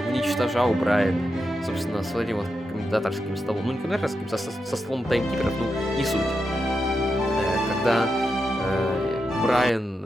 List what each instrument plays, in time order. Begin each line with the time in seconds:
Already playing: grand piano G2 D3 G3 G4 D5, cello section D4
0.28 double bass section G2, grand piano G4, viola section G4, violin section D5 G5
0.47 harp F2
0.52 harp C4
0.56 harp F3
0.60 harp G#4, violin section F5 G#5
0.65 grand piano F2, double bass section F2, cello section C4, viola section C5
0.99 double bass section F2, grand piano C3, viola section C5, violin section F5 G#5
1.32 double bass section F2, grand piano C4, cello section E4, viola section C5, violin section F5 G#5
1.68 double bass section F2, cello section D4, grand piano G#4, viola section C5, violin section F5 G#5
2.04 double bass section F2, cello section C4, viola section C5, grand piano F5, violin section F5 G#5
2.40 double bass section F2, grand piano G#4, viola section C5, violin section F5 G#5
2.60 harp G2
2.64 harp G3
2.69 harp F4
2.74 harp G4
2.78 grand piano G2, double bass section G2, cello section B3, viola section G4, violin section F5 G5
3.16 double bass section G2, grand piano D3, viola section G4, violin section F5 G5
3.54 double bass section G2, grand piano G3, viola section G4, violin section F5 G5
3.93 double bass section G2, grand piano G4, violin section F5 G5
4.30 double bass section G2, viola section B4, grand piano F5, violin section F5 G5
4.67 double bass section G2, grand piano G4, viola section A4, violin section F5 G5
5.04 double bass section C2, grand piano C2, cello section C3, timpani C3, harp E3, french horn section G3 E4, viola section C4 E4, violin section C5, flute C5
5.23 harp G3
5.40 harp E4
5.58 harp G4
5.75 grand piano G2, cello section E3, viola section A3 E4, harp E4, cor anglais A4, violin section E5, flute E5
5.94 harp E5
6.12 viola section B3, cor anglais G4, harp G5
6.30 harp E5
6.47 grand piano G3 E4 E5, cello section G3, viola section C4, cor anglais E4, harp G4, violin section G5, flute G5
6.66 harp E4
6.83 harp G3, viola section D4, cor anglais E5
7.18 cello section A3, harp C4, viola section E4, cor anglais C5, violin section A5, flute A5
7.36 harp G3
7.53 viola section F3, harp E4, cor anglais D5
7.72 harp G4
7.88 cello section G3, viola section C4 G4, harp E4, cor anglais E5, flute G5, violin section G5
8.07 harp E5
8.24 viola section E4, cor anglais D5, harp G5
8.41 harp E5
8.59 double bass section B1, viola section D4, harp G4, cor anglais C5
8.78 harp E4
8.94 harp G3, viola section C4, cor anglais E5
9.13 harp A3
9.30 grand piano A1, double bass section A1, harp A2, french horn section C3 A3, cello section A3, viola section C4 E4, cor anglais D5, flute A5, violin section A5
9.64 harp E4, cor anglais C5